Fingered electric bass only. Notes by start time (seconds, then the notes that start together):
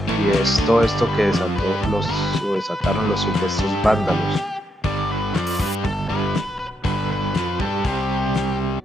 0.09 A1
0.34 C2
0.58 D2
0.83 G1
1.34 F2
1.58 G2
1.84 G1
2.09 G1
2.84 G1
3.34 F2
3.59 G2
3.84 G1
4.09 G1
4.84 G1
5.34 F2
5.59 G2
5.85 G1
6.10 G1
6.85 G1
7.34 F2
7.60 G2
7.85 C2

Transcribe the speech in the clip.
y es todo esto que desató los, desataron los supuestos vándalos